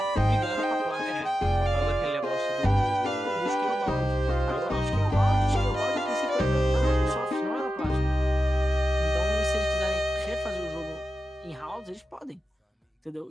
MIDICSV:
0, 0, Header, 1, 5, 480
1, 0, Start_track
1, 0, Key_signature, -3, "minor"
1, 0, Tempo, 412088
1, 192, Time_signature, 3, 2, 24, 8
1, 4988, Tempo, 419874
1, 6908, Tempo, 440529
1, 7868, Tempo, 483871
1, 8348, Tempo, 525394
1, 10268, Tempo, 535714
1, 13679, End_track
2, 0, Start_track
2, 0, Title_t, "Violin"
2, 0, Program_c, 0, 40
2, 0, Note_on_c, 0, 83, 94
2, 212, Note_off_c, 0, 83, 0
2, 234, Note_on_c, 0, 79, 99
2, 492, Note_on_c, 0, 77, 91
2, 509, Note_off_c, 0, 79, 0
2, 728, Note_on_c, 0, 79, 86
2, 745, Note_off_c, 0, 77, 0
2, 1077, Note_off_c, 0, 79, 0
2, 1087, Note_on_c, 0, 80, 81
2, 1413, Note_off_c, 0, 80, 0
2, 1454, Note_on_c, 0, 79, 83
2, 1926, Note_on_c, 0, 77, 83
2, 1943, Note_off_c, 0, 79, 0
2, 2384, Note_off_c, 0, 77, 0
2, 2619, Note_on_c, 0, 75, 89
2, 3083, Note_on_c, 0, 79, 106
2, 3100, Note_off_c, 0, 75, 0
2, 3562, Note_on_c, 0, 77, 84
2, 3580, Note_off_c, 0, 79, 0
2, 4062, Note_on_c, 0, 79, 81
2, 4079, Note_off_c, 0, 77, 0
2, 4526, Note_on_c, 0, 72, 77
2, 4543, Note_off_c, 0, 79, 0
2, 5469, Note_off_c, 0, 72, 0
2, 5476, Note_on_c, 0, 75, 75
2, 5922, Note_off_c, 0, 75, 0
2, 5955, Note_on_c, 0, 79, 95
2, 6440, Note_on_c, 0, 77, 91
2, 6457, Note_off_c, 0, 79, 0
2, 6683, Note_off_c, 0, 77, 0
2, 6690, Note_on_c, 0, 75, 89
2, 6917, Note_on_c, 0, 77, 92
2, 6934, Note_off_c, 0, 75, 0
2, 7034, Note_off_c, 0, 77, 0
2, 7041, Note_on_c, 0, 75, 89
2, 7254, Note_off_c, 0, 75, 0
2, 7283, Note_on_c, 0, 74, 96
2, 7389, Note_on_c, 0, 72, 105
2, 7406, Note_off_c, 0, 74, 0
2, 8354, Note_off_c, 0, 72, 0
2, 8837, Note_on_c, 0, 75, 99
2, 12398, Note_off_c, 0, 75, 0
2, 13679, End_track
3, 0, Start_track
3, 0, Title_t, "Cavaquinho"
3, 0, Program_c, 1, 24
3, 0, Note_on_c, 1, 67, 31
3, 0, Note_on_c, 1, 71, 33
3, 0, Note_on_c, 1, 74, 39
3, 176, Note_off_c, 1, 67, 0
3, 179, Note_off_c, 1, 71, 0
3, 179, Note_on_c, 1, 63, 63
3, 180, Note_on_c, 1, 68, 62
3, 184, Note_off_c, 1, 74, 0
3, 184, Note_on_c, 1, 72, 56
3, 190, Note_on_c, 1, 75, 69
3, 657, Note_off_c, 1, 63, 0
3, 671, Note_on_c, 1, 63, 64
3, 674, Note_off_c, 1, 75, 0
3, 677, Note_off_c, 1, 68, 0
3, 682, Note_on_c, 1, 68, 58
3, 683, Note_off_c, 1, 72, 0
3, 687, Note_on_c, 1, 72, 56
3, 688, Note_on_c, 1, 75, 67
3, 913, Note_off_c, 1, 75, 0
3, 917, Note_off_c, 1, 72, 0
3, 924, Note_off_c, 1, 68, 0
3, 927, Note_on_c, 1, 75, 38
3, 931, Note_on_c, 1, 72, 47
3, 933, Note_off_c, 1, 63, 0
3, 938, Note_on_c, 1, 68, 31
3, 1151, Note_off_c, 1, 68, 0
3, 1155, Note_off_c, 1, 72, 0
3, 1158, Note_on_c, 1, 63, 61
3, 1165, Note_off_c, 1, 75, 0
3, 1165, Note_on_c, 1, 68, 54
3, 1169, Note_on_c, 1, 72, 64
3, 1180, Note_on_c, 1, 75, 73
3, 1394, Note_off_c, 1, 75, 0
3, 1403, Note_off_c, 1, 72, 0
3, 1408, Note_on_c, 1, 75, 34
3, 1415, Note_off_c, 1, 68, 0
3, 1416, Note_off_c, 1, 63, 0
3, 1417, Note_on_c, 1, 72, 36
3, 1429, Note_on_c, 1, 68, 31
3, 1629, Note_off_c, 1, 68, 0
3, 1634, Note_off_c, 1, 72, 0
3, 1642, Note_on_c, 1, 65, 62
3, 1643, Note_off_c, 1, 75, 0
3, 1643, Note_on_c, 1, 68, 70
3, 1648, Note_on_c, 1, 72, 56
3, 1657, Note_on_c, 1, 77, 74
3, 2103, Note_off_c, 1, 65, 0
3, 2116, Note_off_c, 1, 68, 0
3, 2117, Note_on_c, 1, 65, 54
3, 2122, Note_off_c, 1, 72, 0
3, 2123, Note_off_c, 1, 77, 0
3, 2130, Note_on_c, 1, 68, 59
3, 2134, Note_on_c, 1, 72, 60
3, 2137, Note_on_c, 1, 77, 66
3, 2357, Note_off_c, 1, 77, 0
3, 2364, Note_off_c, 1, 72, 0
3, 2367, Note_off_c, 1, 65, 0
3, 2371, Note_on_c, 1, 77, 39
3, 2373, Note_off_c, 1, 68, 0
3, 2378, Note_on_c, 1, 72, 41
3, 2392, Note_on_c, 1, 68, 37
3, 2587, Note_off_c, 1, 68, 0
3, 2590, Note_off_c, 1, 72, 0
3, 2591, Note_on_c, 1, 65, 60
3, 2597, Note_off_c, 1, 77, 0
3, 2601, Note_on_c, 1, 68, 57
3, 2604, Note_on_c, 1, 72, 61
3, 2615, Note_on_c, 1, 77, 67
3, 3056, Note_off_c, 1, 65, 0
3, 3060, Note_off_c, 1, 68, 0
3, 3061, Note_on_c, 1, 62, 50
3, 3062, Note_off_c, 1, 72, 0
3, 3065, Note_on_c, 1, 67, 65
3, 3066, Note_on_c, 1, 71, 56
3, 3071, Note_off_c, 1, 77, 0
3, 3076, Note_on_c, 1, 74, 76
3, 3529, Note_off_c, 1, 62, 0
3, 3537, Note_off_c, 1, 71, 0
3, 3542, Note_off_c, 1, 67, 0
3, 3543, Note_on_c, 1, 62, 62
3, 3547, Note_on_c, 1, 67, 63
3, 3550, Note_off_c, 1, 74, 0
3, 3551, Note_on_c, 1, 71, 56
3, 3565, Note_on_c, 1, 74, 74
3, 3778, Note_off_c, 1, 74, 0
3, 3789, Note_off_c, 1, 71, 0
3, 3792, Note_off_c, 1, 67, 0
3, 3792, Note_on_c, 1, 74, 48
3, 3796, Note_off_c, 1, 62, 0
3, 3803, Note_on_c, 1, 71, 43
3, 3806, Note_on_c, 1, 67, 40
3, 4015, Note_off_c, 1, 67, 0
3, 4023, Note_off_c, 1, 71, 0
3, 4023, Note_on_c, 1, 62, 59
3, 4024, Note_off_c, 1, 74, 0
3, 4029, Note_on_c, 1, 67, 62
3, 4037, Note_on_c, 1, 71, 67
3, 4044, Note_on_c, 1, 74, 56
3, 4261, Note_off_c, 1, 74, 0
3, 4275, Note_off_c, 1, 71, 0
3, 4275, Note_on_c, 1, 74, 42
3, 4276, Note_off_c, 1, 62, 0
3, 4279, Note_off_c, 1, 67, 0
3, 4289, Note_on_c, 1, 71, 39
3, 4299, Note_on_c, 1, 67, 32
3, 4490, Note_off_c, 1, 67, 0
3, 4498, Note_on_c, 1, 63, 57
3, 4504, Note_on_c, 1, 67, 59
3, 4505, Note_off_c, 1, 71, 0
3, 4506, Note_off_c, 1, 74, 0
3, 4509, Note_on_c, 1, 72, 69
3, 4514, Note_on_c, 1, 75, 67
3, 4965, Note_off_c, 1, 63, 0
3, 4979, Note_on_c, 1, 63, 53
3, 4981, Note_off_c, 1, 72, 0
3, 4981, Note_off_c, 1, 75, 0
3, 4982, Note_off_c, 1, 67, 0
3, 4987, Note_on_c, 1, 67, 58
3, 4995, Note_on_c, 1, 72, 51
3, 4995, Note_on_c, 1, 75, 61
3, 5216, Note_off_c, 1, 75, 0
3, 5230, Note_on_c, 1, 75, 50
3, 5231, Note_off_c, 1, 72, 0
3, 5232, Note_off_c, 1, 63, 0
3, 5236, Note_off_c, 1, 67, 0
3, 5245, Note_on_c, 1, 72, 53
3, 5252, Note_on_c, 1, 67, 39
3, 5455, Note_off_c, 1, 67, 0
3, 5463, Note_on_c, 1, 63, 72
3, 5464, Note_off_c, 1, 72, 0
3, 5465, Note_off_c, 1, 75, 0
3, 5469, Note_on_c, 1, 67, 53
3, 5478, Note_on_c, 1, 72, 67
3, 5485, Note_on_c, 1, 75, 60
3, 5701, Note_off_c, 1, 75, 0
3, 5708, Note_off_c, 1, 72, 0
3, 5715, Note_on_c, 1, 75, 34
3, 5719, Note_off_c, 1, 67, 0
3, 5720, Note_off_c, 1, 63, 0
3, 5722, Note_on_c, 1, 72, 42
3, 5733, Note_on_c, 1, 67, 30
3, 5930, Note_off_c, 1, 67, 0
3, 5943, Note_off_c, 1, 72, 0
3, 5943, Note_on_c, 1, 62, 69
3, 5944, Note_on_c, 1, 67, 59
3, 5946, Note_off_c, 1, 75, 0
3, 5948, Note_on_c, 1, 71, 66
3, 5950, Note_on_c, 1, 74, 75
3, 6394, Note_off_c, 1, 62, 0
3, 6407, Note_on_c, 1, 62, 58
3, 6414, Note_off_c, 1, 71, 0
3, 6415, Note_off_c, 1, 67, 0
3, 6417, Note_off_c, 1, 74, 0
3, 6420, Note_on_c, 1, 67, 63
3, 6428, Note_on_c, 1, 71, 66
3, 6431, Note_on_c, 1, 74, 69
3, 6880, Note_off_c, 1, 62, 0
3, 6894, Note_off_c, 1, 71, 0
3, 6894, Note_on_c, 1, 62, 60
3, 6899, Note_off_c, 1, 67, 0
3, 6902, Note_off_c, 1, 74, 0
3, 6903, Note_on_c, 1, 67, 65
3, 6908, Note_on_c, 1, 71, 83
3, 6916, Note_on_c, 1, 74, 73
3, 7363, Note_off_c, 1, 62, 0
3, 7365, Note_off_c, 1, 67, 0
3, 7367, Note_on_c, 1, 63, 62
3, 7368, Note_off_c, 1, 71, 0
3, 7369, Note_on_c, 1, 67, 82
3, 7372, Note_on_c, 1, 72, 71
3, 7376, Note_off_c, 1, 74, 0
3, 7380, Note_on_c, 1, 75, 72
3, 7847, Note_off_c, 1, 63, 0
3, 7851, Note_on_c, 1, 63, 65
3, 7853, Note_off_c, 1, 67, 0
3, 7857, Note_on_c, 1, 67, 66
3, 7859, Note_off_c, 1, 72, 0
3, 7863, Note_off_c, 1, 75, 0
3, 7864, Note_on_c, 1, 72, 62
3, 7868, Note_on_c, 1, 75, 67
3, 8090, Note_off_c, 1, 75, 0
3, 8096, Note_off_c, 1, 72, 0
3, 8102, Note_on_c, 1, 75, 60
3, 8106, Note_off_c, 1, 63, 0
3, 8106, Note_off_c, 1, 67, 0
3, 8108, Note_on_c, 1, 72, 56
3, 8118, Note_on_c, 1, 67, 44
3, 8326, Note_off_c, 1, 67, 0
3, 8326, Note_off_c, 1, 72, 0
3, 8330, Note_on_c, 1, 63, 70
3, 8335, Note_off_c, 1, 75, 0
3, 8337, Note_on_c, 1, 67, 60
3, 8338, Note_on_c, 1, 72, 66
3, 8347, Note_on_c, 1, 75, 68
3, 8563, Note_off_c, 1, 75, 0
3, 8571, Note_off_c, 1, 72, 0
3, 8574, Note_on_c, 1, 75, 38
3, 8578, Note_off_c, 1, 67, 0
3, 8582, Note_on_c, 1, 72, 46
3, 8584, Note_off_c, 1, 63, 0
3, 8589, Note_on_c, 1, 67, 39
3, 8767, Note_on_c, 1, 63, 66
3, 8810, Note_off_c, 1, 67, 0
3, 8814, Note_off_c, 1, 75, 0
3, 8818, Note_off_c, 1, 72, 0
3, 8821, Note_on_c, 1, 67, 59
3, 8869, Note_on_c, 1, 72, 77
3, 8906, Note_on_c, 1, 75, 58
3, 12671, Note_off_c, 1, 63, 0
3, 12724, Note_off_c, 1, 67, 0
3, 12770, Note_off_c, 1, 72, 0
3, 12807, Note_off_c, 1, 75, 0
3, 13679, End_track
4, 0, Start_track
4, 0, Title_t, "Trumpet"
4, 0, Program_c, 2, 56
4, 0, Note_on_c, 2, 74, 94
4, 178, Note_on_c, 2, 72, 112
4, 196, Note_off_c, 2, 74, 0
4, 1341, Note_off_c, 2, 72, 0
4, 1653, Note_on_c, 2, 74, 106
4, 2602, Note_on_c, 2, 72, 84
4, 2619, Note_off_c, 2, 74, 0
4, 3082, Note_on_c, 2, 71, 98
4, 3099, Note_off_c, 2, 72, 0
4, 4523, Note_on_c, 2, 67, 92
4, 4540, Note_off_c, 2, 71, 0
4, 5005, Note_on_c, 2, 65, 88
4, 5022, Note_off_c, 2, 67, 0
4, 5467, Note_on_c, 2, 63, 67
4, 5484, Note_off_c, 2, 65, 0
4, 5952, Note_off_c, 2, 63, 0
4, 5965, Note_on_c, 2, 62, 88
4, 6437, Note_on_c, 2, 65, 82
4, 6454, Note_off_c, 2, 62, 0
4, 7370, Note_off_c, 2, 65, 0
4, 7377, Note_on_c, 2, 67, 107
4, 7780, Note_on_c, 2, 71, 71
4, 7797, Note_off_c, 2, 67, 0
4, 7861, Note_on_c, 2, 68, 95
4, 7877, Note_off_c, 2, 71, 0
4, 8351, Note_on_c, 2, 67, 82
4, 8365, Note_off_c, 2, 68, 0
4, 8821, Note_off_c, 2, 67, 0
4, 8826, Note_on_c, 2, 67, 75
4, 12393, Note_off_c, 2, 67, 0
4, 13679, End_track
5, 0, Start_track
5, 0, Title_t, "Upright bass"
5, 0, Program_c, 3, 32
5, 198, Note_on_c, 3, 32, 88
5, 363, Note_off_c, 3, 32, 0
5, 1652, Note_on_c, 3, 29, 81
5, 2267, Note_off_c, 3, 29, 0
5, 3077, Note_on_c, 3, 31, 105
5, 3236, Note_off_c, 3, 31, 0
5, 4515, Note_on_c, 3, 36, 88
5, 5141, Note_off_c, 3, 36, 0
5, 5477, Note_on_c, 3, 35, 67
5, 5702, Note_off_c, 3, 35, 0
5, 5726, Note_on_c, 3, 31, 84
5, 5932, Note_off_c, 3, 31, 0
5, 5961, Note_on_c, 3, 31, 91
5, 6579, Note_off_c, 3, 31, 0
5, 7384, Note_on_c, 3, 36, 110
5, 8028, Note_off_c, 3, 36, 0
5, 8819, Note_on_c, 3, 36, 87
5, 12685, Note_off_c, 3, 36, 0
5, 13679, End_track
0, 0, End_of_file